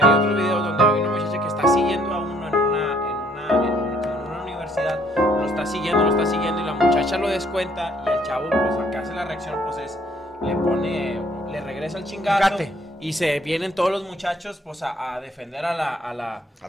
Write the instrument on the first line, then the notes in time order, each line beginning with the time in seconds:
grand piano
0.02 G#2 G#3 C#4 G#4 F5 C#6 F6
0.79 G#2 G#3 C4 G#4 D#5 C6 D#6
1.63 C#2 G#3 C#4 F4 C#5 G#5 C#6
2.53 G#4
3.50 C#2 A#3 C#4 F#4 D#5
4.77 C#5
5.16 C#2 G#3 D#4 F#4 C5
5.93 C#2 G#3 D#4 F#4 G#4
6.80 C#2 G#3 C#4 F4 F5
8.07 D#5
8.52 C#2 A3 C#4 F#4 C#5
9.53 A4
10.41 C#2
10.45 G#2
10.51 F3
10.55 G#3 C#4
10.64 F4 C#5